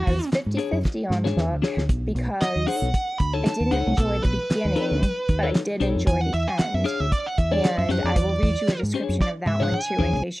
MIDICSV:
0, 0, Header, 1, 6, 480
1, 0, Start_track
1, 0, Tempo, 522193
1, 1740, Time_signature, 4, 2, 24, 8
1, 9416, End_track
2, 0, Start_track
2, 0, Title_t, "Lead electric guitar"
2, 0, Program_c, 0, 29
2, 0, Note_on_c, 0, 66, 77
2, 268, Note_off_c, 0, 66, 0
2, 2216, Note_on_c, 0, 75, 92
2, 2441, Note_off_c, 0, 75, 0
2, 2459, Note_on_c, 0, 78, 94
2, 2926, Note_on_c, 0, 83, 96
2, 2954, Note_off_c, 0, 78, 0
2, 3066, Note_off_c, 0, 83, 0
2, 3066, Note_on_c, 0, 81, 123
2, 3412, Note_on_c, 0, 78, 84
2, 3427, Note_off_c, 0, 81, 0
2, 3650, Note_on_c, 0, 69, 86
2, 3664, Note_off_c, 0, 78, 0
2, 3878, Note_off_c, 0, 69, 0
2, 3884, Note_on_c, 0, 71, 73
2, 5055, Note_off_c, 0, 71, 0
2, 5579, Note_on_c, 0, 80, 100
2, 5707, Note_off_c, 0, 80, 0
2, 5707, Note_on_c, 0, 78, 100
2, 5820, Note_off_c, 0, 78, 0
2, 5824, Note_on_c, 0, 76, 95
2, 5952, Note_on_c, 0, 80, 102
2, 5960, Note_off_c, 0, 76, 0
2, 6051, Note_off_c, 0, 80, 0
2, 6055, Note_on_c, 0, 78, 102
2, 6199, Note_off_c, 0, 78, 0
2, 6199, Note_on_c, 0, 76, 80
2, 6302, Note_off_c, 0, 76, 0
2, 6302, Note_on_c, 0, 77, 92
2, 6436, Note_off_c, 0, 77, 0
2, 6436, Note_on_c, 0, 76, 94
2, 6544, Note_off_c, 0, 76, 0
2, 6545, Note_on_c, 0, 74, 88
2, 6677, Note_on_c, 0, 78, 95
2, 6681, Note_off_c, 0, 74, 0
2, 6782, Note_off_c, 0, 78, 0
2, 6782, Note_on_c, 0, 76, 89
2, 6915, Note_off_c, 0, 76, 0
2, 6915, Note_on_c, 0, 74, 95
2, 7153, Note_off_c, 0, 74, 0
2, 7156, Note_on_c, 0, 76, 90
2, 7270, Note_off_c, 0, 76, 0
2, 7270, Note_on_c, 0, 78, 83
2, 7404, Note_off_c, 0, 78, 0
2, 7406, Note_on_c, 0, 74, 80
2, 8084, Note_off_c, 0, 74, 0
2, 8470, Note_on_c, 0, 74, 86
2, 8534, Note_off_c, 0, 74, 0
2, 8707, Note_on_c, 0, 76, 79
2, 8846, Note_off_c, 0, 76, 0
2, 8846, Note_on_c, 0, 78, 113
2, 8950, Note_off_c, 0, 78, 0
2, 8953, Note_on_c, 0, 80, 105
2, 9395, Note_off_c, 0, 80, 0
2, 9416, End_track
3, 0, Start_track
3, 0, Title_t, "Clean electric guitar"
3, 0, Program_c, 1, 27
3, 526, Note_on_c, 1, 62, 82
3, 537, Note_on_c, 1, 68, 89
3, 546, Note_on_c, 1, 73, 102
3, 714, Note_off_c, 1, 62, 0
3, 719, Note_off_c, 1, 68, 0
3, 724, Note_off_c, 1, 73, 0
3, 1142, Note_on_c, 1, 73, 69
3, 1150, Note_on_c, 1, 68, 79
3, 1157, Note_on_c, 1, 62, 60
3, 1313, Note_off_c, 1, 73, 0
3, 1317, Note_off_c, 1, 68, 0
3, 1321, Note_off_c, 1, 62, 0
3, 1490, Note_on_c, 1, 62, 78
3, 1502, Note_on_c, 1, 68, 87
3, 1507, Note_on_c, 1, 73, 99
3, 1676, Note_off_c, 1, 62, 0
3, 1682, Note_off_c, 1, 68, 0
3, 1685, Note_off_c, 1, 73, 0
3, 2454, Note_on_c, 1, 63, 71
3, 2464, Note_on_c, 1, 69, 82
3, 2468, Note_on_c, 1, 73, 89
3, 2646, Note_off_c, 1, 63, 0
3, 2651, Note_off_c, 1, 69, 0
3, 2654, Note_off_c, 1, 73, 0
3, 3066, Note_on_c, 1, 73, 85
3, 3073, Note_on_c, 1, 69, 77
3, 3082, Note_on_c, 1, 63, 78
3, 3235, Note_off_c, 1, 73, 0
3, 3239, Note_off_c, 1, 69, 0
3, 3243, Note_off_c, 1, 63, 0
3, 3412, Note_on_c, 1, 63, 96
3, 3423, Note_on_c, 1, 69, 91
3, 3429, Note_on_c, 1, 73, 101
3, 3606, Note_off_c, 1, 63, 0
3, 3611, Note_off_c, 1, 69, 0
3, 3614, Note_off_c, 1, 73, 0
3, 4374, Note_on_c, 1, 63, 80
3, 4383, Note_on_c, 1, 69, 87
3, 4394, Note_on_c, 1, 73, 86
3, 4558, Note_off_c, 1, 63, 0
3, 4562, Note_off_c, 1, 69, 0
3, 4568, Note_off_c, 1, 73, 0
3, 4992, Note_on_c, 1, 73, 84
3, 4999, Note_on_c, 1, 69, 80
3, 5009, Note_on_c, 1, 63, 74
3, 5158, Note_off_c, 1, 73, 0
3, 5162, Note_off_c, 1, 69, 0
3, 5167, Note_off_c, 1, 63, 0
3, 5334, Note_on_c, 1, 63, 100
3, 5343, Note_on_c, 1, 69, 82
3, 5345, Note_on_c, 1, 73, 100
3, 5526, Note_off_c, 1, 63, 0
3, 5531, Note_off_c, 1, 69, 0
3, 5532, Note_off_c, 1, 73, 0
3, 6290, Note_on_c, 1, 62, 79
3, 6297, Note_on_c, 1, 68, 87
3, 6303, Note_on_c, 1, 73, 84
3, 6476, Note_off_c, 1, 62, 0
3, 6480, Note_off_c, 1, 68, 0
3, 6483, Note_off_c, 1, 73, 0
3, 6910, Note_on_c, 1, 73, 92
3, 6916, Note_on_c, 1, 68, 84
3, 6924, Note_on_c, 1, 62, 79
3, 7077, Note_off_c, 1, 73, 0
3, 7081, Note_off_c, 1, 68, 0
3, 7085, Note_off_c, 1, 62, 0
3, 7250, Note_on_c, 1, 62, 85
3, 7261, Note_on_c, 1, 68, 100
3, 7266, Note_on_c, 1, 73, 105
3, 7445, Note_off_c, 1, 62, 0
3, 7450, Note_off_c, 1, 68, 0
3, 7453, Note_off_c, 1, 73, 0
3, 8217, Note_on_c, 1, 62, 73
3, 8227, Note_on_c, 1, 68, 83
3, 8233, Note_on_c, 1, 73, 89
3, 8409, Note_off_c, 1, 62, 0
3, 8414, Note_off_c, 1, 68, 0
3, 8417, Note_off_c, 1, 73, 0
3, 8824, Note_on_c, 1, 73, 101
3, 8836, Note_on_c, 1, 68, 75
3, 8843, Note_on_c, 1, 62, 75
3, 8996, Note_off_c, 1, 73, 0
3, 9002, Note_off_c, 1, 68, 0
3, 9005, Note_off_c, 1, 62, 0
3, 9179, Note_on_c, 1, 62, 84
3, 9190, Note_on_c, 1, 68, 82
3, 9195, Note_on_c, 1, 73, 83
3, 9362, Note_off_c, 1, 62, 0
3, 9367, Note_off_c, 1, 68, 0
3, 9370, Note_off_c, 1, 73, 0
3, 9416, End_track
4, 0, Start_track
4, 0, Title_t, "Fingered electric bass"
4, 0, Program_c, 2, 33
4, 66, Note_on_c, 2, 40, 94
4, 174, Note_off_c, 2, 40, 0
4, 425, Note_on_c, 2, 44, 79
4, 516, Note_off_c, 2, 44, 0
4, 665, Note_on_c, 2, 42, 83
4, 756, Note_off_c, 2, 42, 0
4, 1011, Note_on_c, 2, 44, 94
4, 1212, Note_off_c, 2, 44, 0
4, 1253, Note_on_c, 2, 40, 85
4, 1384, Note_off_c, 2, 40, 0
4, 1384, Note_on_c, 2, 38, 85
4, 1475, Note_off_c, 2, 38, 0
4, 1625, Note_on_c, 2, 38, 86
4, 1716, Note_off_c, 2, 38, 0
4, 1737, Note_on_c, 2, 35, 102
4, 1936, Note_off_c, 2, 35, 0
4, 1974, Note_on_c, 2, 35, 95
4, 2088, Note_off_c, 2, 35, 0
4, 2350, Note_on_c, 2, 39, 77
4, 2439, Note_off_c, 2, 39, 0
4, 2590, Note_on_c, 2, 35, 103
4, 2679, Note_off_c, 2, 35, 0
4, 2941, Note_on_c, 2, 38, 90
4, 3138, Note_off_c, 2, 38, 0
4, 3313, Note_on_c, 2, 39, 96
4, 3401, Note_off_c, 2, 39, 0
4, 3416, Note_on_c, 2, 37, 85
4, 3529, Note_off_c, 2, 37, 0
4, 3553, Note_on_c, 2, 36, 102
4, 3641, Note_off_c, 2, 36, 0
4, 3655, Note_on_c, 2, 35, 97
4, 3855, Note_off_c, 2, 35, 0
4, 3903, Note_on_c, 2, 35, 96
4, 4012, Note_off_c, 2, 35, 0
4, 4274, Note_on_c, 2, 39, 87
4, 4361, Note_off_c, 2, 39, 0
4, 4516, Note_on_c, 2, 38, 90
4, 4602, Note_off_c, 2, 38, 0
4, 4860, Note_on_c, 2, 39, 93
4, 5058, Note_off_c, 2, 39, 0
4, 5337, Note_on_c, 2, 35, 79
4, 5449, Note_off_c, 2, 35, 0
4, 5475, Note_on_c, 2, 41, 90
4, 5562, Note_off_c, 2, 41, 0
4, 5581, Note_on_c, 2, 40, 109
4, 5778, Note_off_c, 2, 40, 0
4, 5823, Note_on_c, 2, 40, 103
4, 5933, Note_off_c, 2, 40, 0
4, 6195, Note_on_c, 2, 42, 86
4, 6282, Note_off_c, 2, 42, 0
4, 6435, Note_on_c, 2, 38, 90
4, 6522, Note_off_c, 2, 38, 0
4, 6785, Note_on_c, 2, 40, 89
4, 6981, Note_off_c, 2, 40, 0
4, 7150, Note_on_c, 2, 42, 99
4, 7239, Note_off_c, 2, 42, 0
4, 7252, Note_on_c, 2, 42, 96
4, 7366, Note_off_c, 2, 42, 0
4, 7390, Note_on_c, 2, 41, 96
4, 7498, Note_off_c, 2, 41, 0
4, 7498, Note_on_c, 2, 40, 98
4, 7697, Note_off_c, 2, 40, 0
4, 7747, Note_on_c, 2, 40, 94
4, 7856, Note_off_c, 2, 40, 0
4, 8116, Note_on_c, 2, 44, 90
4, 8203, Note_off_c, 2, 44, 0
4, 8354, Note_on_c, 2, 42, 84
4, 8442, Note_off_c, 2, 42, 0
4, 8700, Note_on_c, 2, 44, 86
4, 8899, Note_off_c, 2, 44, 0
4, 9189, Note_on_c, 2, 40, 83
4, 9298, Note_off_c, 2, 40, 0
4, 9319, Note_on_c, 2, 36, 91
4, 9405, Note_off_c, 2, 36, 0
4, 9416, End_track
5, 0, Start_track
5, 0, Title_t, "Muted fingered electric bass strokes"
5, 293, Note_on_c, 9, 29, 45
5, 385, Note_off_c, 9, 29, 0
5, 2217, Note_on_c, 9, 29, 44
5, 2309, Note_off_c, 9, 29, 0
5, 4133, Note_on_c, 9, 29, 49
5, 4225, Note_off_c, 9, 29, 0
5, 6067, Note_on_c, 9, 29, 48
5, 6159, Note_off_c, 9, 29, 0
5, 7984, Note_on_c, 9, 29, 48
5, 8076, Note_off_c, 9, 29, 0
5, 9416, End_track
6, 0, Start_track
6, 0, Title_t, "Drums"
6, 66, Note_on_c, 9, 46, 76
6, 67, Note_on_c, 9, 36, 101
6, 158, Note_off_c, 9, 36, 0
6, 158, Note_off_c, 9, 46, 0
6, 300, Note_on_c, 9, 42, 75
6, 301, Note_on_c, 9, 38, 113
6, 301, Note_on_c, 9, 39, 80
6, 392, Note_off_c, 9, 42, 0
6, 393, Note_off_c, 9, 38, 0
6, 393, Note_off_c, 9, 39, 0
6, 538, Note_on_c, 9, 42, 68
6, 630, Note_off_c, 9, 42, 0
6, 784, Note_on_c, 9, 36, 84
6, 784, Note_on_c, 9, 38, 59
6, 875, Note_off_c, 9, 36, 0
6, 875, Note_off_c, 9, 38, 0
6, 1022, Note_on_c, 9, 38, 79
6, 1114, Note_off_c, 9, 38, 0
6, 1156, Note_on_c, 9, 38, 66
6, 1248, Note_off_c, 9, 38, 0
6, 1265, Note_on_c, 9, 38, 75
6, 1357, Note_off_c, 9, 38, 0
6, 1501, Note_on_c, 9, 38, 97
6, 1593, Note_off_c, 9, 38, 0
6, 1638, Note_on_c, 9, 38, 81
6, 1730, Note_off_c, 9, 38, 0
6, 1739, Note_on_c, 9, 42, 107
6, 1740, Note_on_c, 9, 36, 110
6, 1831, Note_off_c, 9, 42, 0
6, 1832, Note_off_c, 9, 36, 0
6, 1985, Note_on_c, 9, 42, 76
6, 2077, Note_off_c, 9, 42, 0
6, 2221, Note_on_c, 9, 42, 81
6, 2222, Note_on_c, 9, 38, 98
6, 2222, Note_on_c, 9, 39, 92
6, 2313, Note_off_c, 9, 42, 0
6, 2314, Note_off_c, 9, 38, 0
6, 2314, Note_off_c, 9, 39, 0
6, 2460, Note_on_c, 9, 42, 81
6, 2552, Note_off_c, 9, 42, 0
6, 2701, Note_on_c, 9, 42, 88
6, 2703, Note_on_c, 9, 36, 93
6, 2793, Note_off_c, 9, 42, 0
6, 2795, Note_off_c, 9, 36, 0
6, 2939, Note_on_c, 9, 42, 67
6, 2942, Note_on_c, 9, 36, 97
6, 3031, Note_off_c, 9, 42, 0
6, 3034, Note_off_c, 9, 36, 0
6, 3178, Note_on_c, 9, 42, 95
6, 3186, Note_on_c, 9, 38, 115
6, 3186, Note_on_c, 9, 39, 92
6, 3270, Note_off_c, 9, 42, 0
6, 3278, Note_off_c, 9, 38, 0
6, 3278, Note_off_c, 9, 39, 0
6, 3417, Note_on_c, 9, 42, 67
6, 3509, Note_off_c, 9, 42, 0
6, 3656, Note_on_c, 9, 42, 115
6, 3658, Note_on_c, 9, 36, 117
6, 3747, Note_off_c, 9, 42, 0
6, 3750, Note_off_c, 9, 36, 0
6, 3899, Note_on_c, 9, 42, 67
6, 3905, Note_on_c, 9, 36, 107
6, 3991, Note_off_c, 9, 42, 0
6, 3997, Note_off_c, 9, 36, 0
6, 4142, Note_on_c, 9, 42, 91
6, 4143, Note_on_c, 9, 38, 112
6, 4143, Note_on_c, 9, 39, 91
6, 4234, Note_off_c, 9, 42, 0
6, 4235, Note_off_c, 9, 38, 0
6, 4235, Note_off_c, 9, 39, 0
6, 4376, Note_on_c, 9, 42, 74
6, 4468, Note_off_c, 9, 42, 0
6, 4621, Note_on_c, 9, 42, 86
6, 4622, Note_on_c, 9, 36, 91
6, 4713, Note_off_c, 9, 42, 0
6, 4714, Note_off_c, 9, 36, 0
6, 4859, Note_on_c, 9, 42, 66
6, 4862, Note_on_c, 9, 36, 97
6, 4951, Note_off_c, 9, 42, 0
6, 4954, Note_off_c, 9, 36, 0
6, 5097, Note_on_c, 9, 42, 83
6, 5105, Note_on_c, 9, 38, 118
6, 5105, Note_on_c, 9, 39, 85
6, 5189, Note_off_c, 9, 42, 0
6, 5197, Note_off_c, 9, 38, 0
6, 5197, Note_off_c, 9, 39, 0
6, 5338, Note_on_c, 9, 42, 77
6, 5430, Note_off_c, 9, 42, 0
6, 5581, Note_on_c, 9, 36, 121
6, 5581, Note_on_c, 9, 42, 115
6, 5673, Note_off_c, 9, 36, 0
6, 5673, Note_off_c, 9, 42, 0
6, 5824, Note_on_c, 9, 42, 70
6, 5916, Note_off_c, 9, 42, 0
6, 6058, Note_on_c, 9, 42, 90
6, 6059, Note_on_c, 9, 38, 110
6, 6059, Note_on_c, 9, 39, 96
6, 6150, Note_off_c, 9, 42, 0
6, 6151, Note_off_c, 9, 38, 0
6, 6151, Note_off_c, 9, 39, 0
6, 6298, Note_on_c, 9, 42, 76
6, 6390, Note_off_c, 9, 42, 0
6, 6545, Note_on_c, 9, 36, 95
6, 6546, Note_on_c, 9, 42, 92
6, 6637, Note_off_c, 9, 36, 0
6, 6638, Note_off_c, 9, 42, 0
6, 6785, Note_on_c, 9, 42, 70
6, 6786, Note_on_c, 9, 36, 102
6, 6877, Note_off_c, 9, 42, 0
6, 6878, Note_off_c, 9, 36, 0
6, 7022, Note_on_c, 9, 42, 93
6, 7030, Note_on_c, 9, 38, 111
6, 7030, Note_on_c, 9, 39, 94
6, 7114, Note_off_c, 9, 42, 0
6, 7122, Note_off_c, 9, 38, 0
6, 7122, Note_off_c, 9, 39, 0
6, 7264, Note_on_c, 9, 42, 77
6, 7356, Note_off_c, 9, 42, 0
6, 7501, Note_on_c, 9, 36, 124
6, 7501, Note_on_c, 9, 42, 111
6, 7593, Note_off_c, 9, 36, 0
6, 7593, Note_off_c, 9, 42, 0
6, 7746, Note_on_c, 9, 46, 80
6, 7747, Note_on_c, 9, 36, 106
6, 7838, Note_off_c, 9, 46, 0
6, 7839, Note_off_c, 9, 36, 0
6, 7981, Note_on_c, 9, 42, 78
6, 7982, Note_on_c, 9, 38, 117
6, 7982, Note_on_c, 9, 39, 84
6, 8073, Note_off_c, 9, 42, 0
6, 8074, Note_off_c, 9, 38, 0
6, 8074, Note_off_c, 9, 39, 0
6, 8217, Note_on_c, 9, 42, 74
6, 8309, Note_off_c, 9, 42, 0
6, 8462, Note_on_c, 9, 36, 92
6, 8462, Note_on_c, 9, 38, 60
6, 8554, Note_off_c, 9, 36, 0
6, 8554, Note_off_c, 9, 38, 0
6, 8697, Note_on_c, 9, 48, 85
6, 8789, Note_off_c, 9, 48, 0
6, 8831, Note_on_c, 9, 48, 68
6, 8923, Note_off_c, 9, 48, 0
6, 8934, Note_on_c, 9, 47, 77
6, 9026, Note_off_c, 9, 47, 0
6, 9179, Note_on_c, 9, 43, 96
6, 9271, Note_off_c, 9, 43, 0
6, 9316, Note_on_c, 9, 43, 91
6, 9408, Note_off_c, 9, 43, 0
6, 9416, End_track
0, 0, End_of_file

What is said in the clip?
I was 50 50 on the book because I didn't enjoy the beginning, but I did enjoy the end. And I will read you a description of that one too in case